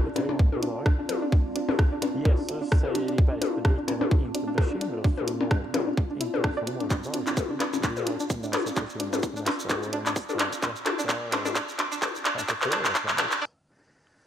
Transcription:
Already playing: ambient pad C4 F4 D5 A5, synth texture F4
0.16 fm bass G2, synth pluck D4, closed hi-hat, percussion blips
0.29 fm bass D2, synth pluck D4, percussion blips
0.39 kick
0.52 synth pluck D4, high tom
0.62 fm bass D2, synth pluck D4, closed hi-hat
0.86 synth pluck D4, kick, cross-stick
0.99 synth pluck D4
1.09 fm bass D1, closed hi-hat, high tom
1.22 synth pluck D4
1.32 fm bass D2, synth pluck D4, kick
1.55 fm bass D2, synth pluck D4, closed hi-hat
1.69 fm bass C2, synth pluck D4, high tom, percussion blips
1.79 kick, cross-stick, closed hi-hat
1.92 synth pluck D4
2.02 fm bass G2, synth pluck D4, closed hi-hat, percussion blips
2.15 fm bass D2
2.25 synth pluck D4, kick, high tom
2.38 synth pluck D4
2.49 fm bass D2, closed hi-hat
2.61 synth pluck D4
2.72 synth pluck D4, kick, cross-stick
2.85 high tom
2.95 fm bass D1, synth pluck D4, closed hi-hat
3.08 synth pluck D4, closed hi-hat
3.18 fm bass D2, kick
3.31 synth pluck D4
3.41 fm bass D2, synth pluck D4, closed hi-hat, high tom
3.55 fm bass C2
3.65 synth pluck D4, kick, cross-stick, closed hi-hat
3.78 synth pluck D4
3.88 fm bass G2, closed hi-hat, percussion blips
4.01 fm bass D2, synth pluck D4, high tom, percussion blips
4.11 synth pluck D4, kick
4.34 fm bass D2, synth pluck D4, closed hi-hat
4.48 synth pluck D4
4.58 kick, cross-stick, high tom
4.71 synth pluck D4
4.81 fm bass D1, synth pluck D4, closed hi-hat
5.04 fm bass D2, synth pluck D4, kick
5.17 synth pluck D4, high tom
5.27 fm bass D2, closed hi-hat
5.41 fm bass C2, synth pluck D4, percussion blips
5.51 synth pluck D4, kick, cross-stick, closed hi-hat
5.74 fm bass G2, synth pluck D4, closed hi-hat, high tom, percussion blips
5.87 fm bass D2, synth pluck D4
5.97 kick
6.11 synth pluck D4
6.21 synth pluck E4, closed hi-hat
6.34 synth pluck D4, high tom
6.44 synth pluck D4, kick, cross-stick
6.57 fm bass D2, synth pluck D5
6.67 fm bass D2, closed hi-hat
6.80 synth pluck D4, closed hi-hat
6.90 fm bass D2, synth pluck D4, kick, clap, shaker
7.04 shaker
7.14 fm bass D2, synth pluck D4, closed hi-hat
7.27 fm bass C2, synth pluck D4, clap, shaker
7.37 kick, closed hi-hat, high tom, shaker
7.50 synth pluck D4
7.60 fm bass G2, synth pluck D4, clap, closed hi-hat, percussion blips
7.73 fm bass D2, percussion blips, shaker
7.83 synth pluck D4, kick, clap, shaker
7.97 high tom, shaker
8.07 fm bass D2, synth pluck D4, closed hi-hat
8.20 synth pluck D4, shaker
8.30 kick, shaker
8.43 synth pluck D4, shaker
8.53 fm bass D1, synth pluck D4, clap, closed hi-hat, high tom
8.66 shaker
8.77 fm bass D2, synth pluck D4, kick, clap, shaker
8.90 shaker
9.00 fm bass D2, synth pluck D4, closed hi-hat
9.13 fm bass C2, synth pluck D4, high tom, percussion blips, shaker
9.23 kick, closed hi-hat, shaker
9.36 synth pluck D4, shaker
9.46 fm bass G2, synth pluck D4, clap, closed hi-hat, percussion blips
9.59 fm bass D2, shaker
9.70 synth pluck D4, kick, clap, high tom, shaker
9.83 shaker
9.93 fm bass D2, synth pluck D4, closed hi-hat
10.06 synth pluck D4, clap, shaker
10.16 kick, shaker
10.29 synth pluck D4, high tom, shaker
10.39 fm bass D1, synth pluck D4, clap, closed hi-hat
10.53 closed hi-hat, shaker
10.62 fm bass D2, synth pluck D4, kick, clap, shaker
10.76 shaker
10.86 fm bass D2, synth pluck D4, clap, closed hi-hat, high tom
10.99 fm bass C2, synth pluck D4, shaker
11.09 synth pluck D4, kick, clap, closed hi-hat, shaker
11.32 fm bass G2, synth pluck D4, clap, closed hi-hat, percussion blips
11.45 fm bass D2, synth pluck D4, high tom, percussion blips, shaker
11.55 synth pluck D4, kick, clap, shaker
11.69 shaker
11.79 fm bass D2, synth pluck D4, clap, closed hi-hat
11.92 synth pluck D4, shaker
12.02 synth pluck D4, kick, clap, high tom, shaker
12.15 shaker
12.25 fm bass D1, synth pluck D4, clap, closed hi-hat
12.38 synth pluck D4, shaker
12.48 fm bass D2, synth pluck D4, kick, clap, shaker
12.62 clap, high tom, shaker
12.72 fm bass D2, synth pluck D4, clap, closed hi-hat
12.85 fm bass C2, clap, percussion blips, shaker
12.95 synth pluck D4, kick, clap, closed hi-hat, shaker
13.08 clap, shaker
13.18 fm bass G2, synth pluck D4, clap, closed hi-hat, high tom, percussion blips
13.31 fm bass D2, clap, percussion blips, shaker
13.42 synth pluck D4

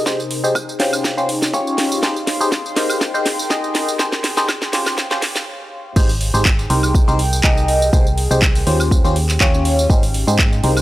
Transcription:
Already playing: ambient pad C3 D#4 A#4 C5
0.06 fm electric piano D#4 G4 G#4 C5, kick, snare, tambourine
0.16 ambient pad G#4, tambourine
0.31 open hi-hat
0.44 fm electric piano D#4 G4 G#4 C5, tambourine
0.55 kick, tambourine, high woodblock
0.69 tambourine
0.80 fm electric piano C#4 F4 G4 C5, snare, open hi-hat
0.93 tambourine, high woodblock
1.04 kick, snare, tambourine
1.14 fm electric piano C#4 F4 G4 C5, ambient pad C#5, tambourine
1.21 ambient pad G4 C6
1.28 ambient pad F5, open hi-hat
1.42 snare, tambourine
1.54 fm electric piano C#4 F4 G4 C#5, kick, tambourine
1.67 tambourine
1.78 snare, open hi-hat
1.92 tambourine
2.03 fm electric piano D#4 G4 G#4 C5, kick, snare, tambourine
2.16 ambient pad G#4, tambourine
2.27 snare, open hi-hat
2.40 fm electric piano D#4 G4 G#4 C5, ambient pad G5, tambourine
2.52 kick, snare, tambourine
2.66 tambourine
2.76 fm electric piano D#4 G4 A#4 C5, snare, open hi-hat
2.90 tambourine, high woodblock
3.01 kick, snare, tambourine
3.13 fm electric piano D#4 G4 A#4 C5, ambient pad A#4, tambourine
3.26 snare, open hi-hat
3.39 tambourine
3.50 fm electric piano D#4 G4 G#4 D#5, kick, snare, tambourine
3.64 tambourine
3.75 ambient pad C3, snare, open hi-hat
3.88 tambourine
3.93 ambient pad G#4
3.99 fm electric piano D#4 G4 G#4 C5, kick, snare, tambourine
4.12 snare, tambourine
4.24 snare, open hi-hat
4.37 fm electric piano D#4 G4 G#4 C5, snare, tambourine
4.49 kick, snare, tambourine, high woodblock
4.62 snare, tambourine
4.73 fm electric piano C#4 F4 G4 C5, snare, open hi-hat
4.86 snare, tambourine, high woodblock
4.98 kick, snare, tambourine
5.11 fm electric piano C#4 F4 G4 C5, snare, tambourine
5.22 snare, open hi-hat
5.36 snare, tambourine
5.96 fm bass G#1, fm electric piano D#4 G4 G#4 C5, kick, crash, tambourine
6.06 ambient pad G#4, open hi-hat
6.10 tambourine
6.21 ambient pad G5, open hi-hat
6.34 fm bass G#1, fm electric piano D#4 G4 G#4 C5, tambourine
6.45 kick, clap, tambourine
6.59 tambourine
6.70 fm bass C2, fm electric piano D#4 G4 A#4 C5, open hi-hat
6.83 tambourine, high woodblock
6.95 kick, tambourine
7.06 fm bass C2, fm electric piano D#4 G4 A#4 C5, ambient pad A#4, tambourine
7.19 open hi-hat
7.33 tambourine
7.44 fm bass C2, fm electric piano D#4 G4 G#4 D#5, kick, clap, tambourine
7.57 tambourine
7.68 open hi-hat
7.73 ambient pad G#4
7.82 tambourine
7.93 fm bass C2, fm electric piano D#4 G4 G#4 C5, kick, tambourine
8.07 tambourine
8.18 open hi-hat
8.31 fm bass C2, fm electric piano D#4 G4 G#4 C5, tambourine
8.42 kick, clap, tambourine
8.55 open hi-hat, tambourine
8.67 fm bass D#2, fm electric piano C#4 F4 G4 C5, open hi-hat
8.80 tambourine, high woodblock
8.91 ambient pad C#4, kick, tambourine
9.04 fm bass D#2, fm electric piano C#4 F4 G4 C5, ambient pad G4, tambourine
9.16 open hi-hat
9.20 ambient pad F5
9.29 clap, tambourine
9.41 fm bass D#2, fm electric piano C#4 F4 G4 C#5, kick, clap, tambourine
9.54 tambourine
9.65 open hi-hat
9.79 tambourine
9.90 fm bass G#1, fm electric piano D#4 G4 G#4 C5, ambient pad D#4, kick, tambourine
9.95 ambient pad G#4 G5
10.03 open hi-hat, tambourine
10.14 open hi-hat
10.27 fm bass G#2, fm electric piano D#4 G4 G#4 C5, tambourine
10.39 kick, clap, tambourine
10.53 tambourine
10.64 fm bass C2, fm electric piano D#4 G4 A#4 C5, open hi-hat
10.77 tambourine, high woodblock

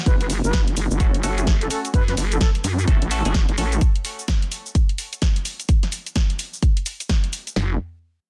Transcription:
0.06 wobble bass F#1, flute B4, kick, closed hi-hat, shaker
0.21 flute B4, closed hi-hat
0.30 open hi-hat, shaker
0.44 wobble bass F#1, flute B4, shaker
0.53 kick, snare, closed hi-hat, shaker
0.68 closed hi-hat
0.77 wobble bass F#1, open hi-hat, shaker
0.91 wobble bass F#1, shaker
1.00 synth stab A3 C#4 F#4 A4, kick, closed hi-hat, shaker
1.14 closed hi-hat
1.23 wobble bass F#1, synth stab A3 C#4 F#4 A4, open hi-hat, shaker
1.38 synth stab A3 C#4 F#4 G#4, closed hi-hat, shaker
1.47 kick, snare, closed hi-hat, shaker
1.61 flute A4, closed hi-hat
1.70 synth stab A3 C#4 F#4 A4, flute A4, open hi-hat, shaker
1.85 closed hi-hat, shaker
1.94 wobble bass F#2, flute B4, kick, closed hi-hat, shaker
2.08 flute B4, snare, closed hi-hat
2.17 wobble bass F#1, open hi-hat, shaker
2.32 flute A4, closed hi-hat, shaker
2.41 flute A4, kick, snare, closed hi-hat, shaker
2.55 closed hi-hat
2.64 wobble bass F#2, open hi-hat, shaker
2.79 shaker
2.88 wobble bass F#1, synth stab A3 C#4 F#4 A4, kick, closed hi-hat, shaker
3.02 wobble bass A1, closed hi-hat
3.11 synth stab A3 C#4 F#4 A4, open hi-hat, shaker
3.25 wobble bass F#1, synth stab A3 C#4 F#4 G#4, closed hi-hat, shaker
3.34 kick, snare, closed hi-hat, shaker
3.49 wobble bass F#1, closed hi-hat
3.58 wobble bass A1, synth stab A3 C#4 F#4 A4, open hi-hat, shaker
3.72 closed hi-hat, shaker
3.81 kick, closed hi-hat, shaker
3.96 closed hi-hat
4.05 open hi-hat, shaker
4.19 shaker
4.28 kick, snare, closed hi-hat, shaker
4.42 closed hi-hat
4.52 open hi-hat, shaker
4.66 shaker
4.75 kick, closed hi-hat, shaker
4.89 closed hi-hat
4.98 open hi-hat, shaker
5.13 closed hi-hat, shaker
5.22 kick, snare, closed hi-hat, shaker
5.36 closed hi-hat
5.45 open hi-hat, shaker
5.60 closed hi-hat, shaker
5.69 kick, closed hi-hat, shaker
5.83 snare, closed hi-hat
5.92 open hi-hat, shaker
6.06 closed hi-hat, shaker
6.16 kick, snare, closed hi-hat, shaker
6.30 closed hi-hat
6.39 open hi-hat, shaker
6.53 shaker
6.63 kick, closed hi-hat, shaker
6.77 closed hi-hat
6.86 open hi-hat, shaker
7.00 closed hi-hat, shaker
7.09 kick, snare, closed hi-hat, shaker
7.24 closed hi-hat
7.33 open hi-hat, shaker
7.47 closed hi-hat, shaker
7.56 wobble bass F#1, snare, floor tom

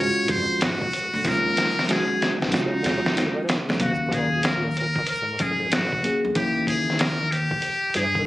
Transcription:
Already playing: tine electric piano G#3 F#4
0.00 tine electric piano C#4 F4, muted trumpet C#5
0.28 upright bass F2, muted trumpet C5, kick, closed hi-hat
0.61 muted trumpet F#4, snare, closed hi-hat
0.82 kick
0.93 closed hi-hat
1.14 upright bass D2
1.23 upright bass D#2, tine electric piano F#3 G#3 C#4 F4, kick, snare, closed hi-hat
1.28 muted trumpet A#4
1.57 snare, closed hi-hat
1.79 snare
1.87 tine electric piano F#3 G#3 C#4 F#4, snare, closed hi-hat
1.92 muted trumpet G#4
2.22 snare, closed hi-hat
2.41 upright bass C#2, snare
2.51 tine electric piano G#3 C#4 F4 F#4, muted trumpet D#4, snare, closed hi-hat
2.84 upright bass F2, snare, closed hi-hat
3.06 snare
3.17 snare, closed hi-hat
3.49 snare, closed hi-hat
3.69 upright bass D2, snare
3.79 upright bass D#2, tine electric piano F#3 A#3 C#4 F5, muted trumpet F#4, kick, closed hi-hat
4.12 muted trumpet G#4, kick, closed hi-hat
4.43 muted trumpet A#4, snare, closed hi-hat
4.77 muted trumpet A#4, closed hi-hat
4.96 kick
5.07 muted trumpet A#4, closed hi-hat
5.39 upright bass F#2, muted trumpet G#4, kick, closed hi-hat
5.72 muted trumpet F#4, snare, closed hi-hat
5.92 kick
6.02 tine electric piano F#3 A#3 C#4 G#4, closed hi-hat
6.25 upright bass D2
6.35 upright bass D#2, tine electric piano E3 A#3 C#4 E4, muted trumpet G4, kick, closed hi-hat
6.67 muted trumpet G#4, kick, closed hi-hat
6.90 snare
6.99 muted trumpet A#4, snare, closed hi-hat
7.31 muted trumpet G4, closed hi-hat
7.51 kick
7.62 closed hi-hat
7.94 upright bass G2, muted trumpet G#4, closed hi-hat
8.15 kick

